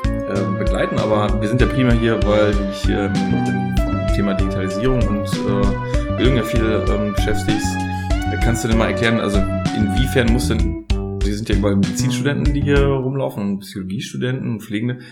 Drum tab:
CC |-------|x------|-------|-------|
HH |xxxxxxx|-xxxxxx|xxxxxxx|xxxxxxx|
SD |-o-o---|-o-o---|---oo--|---o-o-|
BD |o-o-ooo|ooo--oo|o-o-ooo|ooo--oo|

CC |-------|-------|
HH |xxxxxxx|xxxxxxx|
SD |--oo---|-ooo---|
BD |o-o-ooo|ooo--oo|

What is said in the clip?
äh, begleiten, aber wir sind ja primär hier, weil du dich hier im, im Thema Digitalisierung und äh, Bildung ja viel ähm, beschäftigst. Kannst du denn mal erklären, also inwiefern muss denn, Sie sind ja überall Medizinstudenten, die hier rumlaufen und Psychologiestudenten und Pflegende.